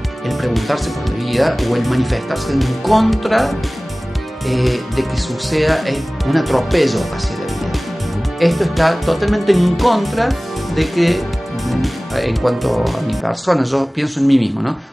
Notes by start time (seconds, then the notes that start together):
Already playing: D4
0.05 A3 D4 F#4 A4 D5, kick, closed hi-hat
0.18 closed hi-hat
0.31 D2, open hi-hat
0.43 D2, closed hi-hat
0.56 kick, snare, closed hi-hat
0.69 closed hi-hat
0.81 D2 D4 F#4 A4 D5, kick, open hi-hat
0.95 D2, closed hi-hat
1.07 kick, closed hi-hat, high tom
1.20 closed hi-hat
1.33 D2, open hi-hat
1.46 C2, closed hi-hat
1.59 kick, snare, closed hi-hat
1.72 snare, closed hi-hat, high tom
1.84 D2 D4 F#4 A4 D5, open hi-hat
1.97 D2, closed hi-hat
2.10 F3 G3 A#3 F4 G4 A#4 D5, kick, closed hi-hat
2.23 closed hi-hat
2.36 G1, open hi-hat
2.49 G1, closed hi-hat
2.61 kick, snare, closed hi-hat
2.74 closed hi-hat
2.87 G1 F4 G4 A#4 D5, open hi-hat, high tom
3.00 G1, closed hi-hat
3.13 kick, closed hi-hat
3.25 closed hi-hat
3.38 G1, open hi-hat
3.51 G1, closed hi-hat, high tom
3.64 kick, snare, closed hi-hat
3.77 closed hi-hat, high tom
3.89 G1, open hi-hat
4.02 G1, closed hi-hat
4.15 C4 D#4 G4 C5 D#5, kick, closed hi-hat
4.28 closed hi-hat
4.41 C2, open hi-hat
4.54 C2, closed hi-hat
4.66 kick, snare, closed hi-hat
4.79 closed hi-hat
4.92 C2 D#4 G4 C5 D#5, kick, open hi-hat
5.05 C2, closed hi-hat
5.18 kick, closed hi-hat, high tom
5.31 closed hi-hat
5.43 C2, open hi-hat
5.56 C2, closed hi-hat
5.69 kick, snare, closed hi-hat
5.82 snare, closed hi-hat, high tom
5.95 C2, open hi-hat
6.08 C2, closed hi-hat
6.20 F3 A#3 D4 F4 G4 A#4 D5, kick, closed hi-hat
6.33 closed hi-hat
6.46 G1, open hi-hat
6.59 G1, closed hi-hat
6.71 kick, snare, closed hi-hat
6.85 closed hi-hat
6.97 G1 F4 G4 A#4 D5, open hi-hat, high tom
7.10 G1, closed hi-hat
7.23 kick, closed hi-hat
7.36 closed hi-hat
7.48 G1, open hi-hat
7.61 G1, closed hi-hat, high tom
7.74 kick, snare, closed hi-hat
7.87 closed hi-hat, high tom
8.00 G1, open hi-hat
8.13 G1, closed hi-hat
8.25 A3 D4 F#4 A4 D5, kick, closed hi-hat
8.38 closed hi-hat
8.51 D2, open hi-hat
8.64 D2, closed hi-hat
8.77 kick, snare, closed hi-hat
8.90 closed hi-hat
9.02 D2 D4 F#4 A4 D5, kick, open hi-hat
9.15 D2, closed hi-hat
9.28 kick, closed hi-hat, high tom
9.41 closed hi-hat
9.54 D2, open hi-hat
9.67 D2, closed hi-hat
9.79 kick, snare, closed hi-hat
9.92 snare, closed hi-hat, high tom
10.05 D2, open hi-hat
10.18 D2, closed hi-hat
10.31 F3 G3 A#3 D4 F4 G4 A#4 D5, kick, closed hi-hat, crash
10.43 closed hi-hat
10.56 G1, open hi-hat
10.69 G1, closed hi-hat
10.81 kick, snare, closed hi-hat
10.95 closed hi-hat
11.07 G1 F4 G4 A#4 D5, open hi-hat, high tom
11.20 G1, closed hi-hat
11.33 kick, closed hi-hat
11.46 closed hi-hat
11.59 G1, open hi-hat
11.72 G1, closed hi-hat, high tom
11.84 kick, snare, closed hi-hat
11.97 closed hi-hat, high tom
12.10 G1, open hi-hat
12.23 G1, closed hi-hat
12.36 G3 C4 D#4 G4 C5 D#5, kick, closed hi-hat
12.48 closed hi-hat
12.61 C2, open hi-hat
12.74 C2, closed hi-hat
12.87 kick, snare, closed hi-hat
13.00 closed hi-hat
13.13 C2 D#4 G4 C5 D#5, kick, open hi-hat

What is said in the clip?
el preguntarse por la vida o el manifestarse en contra eh, de que suceda eh, un atropello hacia la vida. Esto está totalmente en contra de que, de- en cuanto a mi persona, yo pienso en mí mismo, ¿no?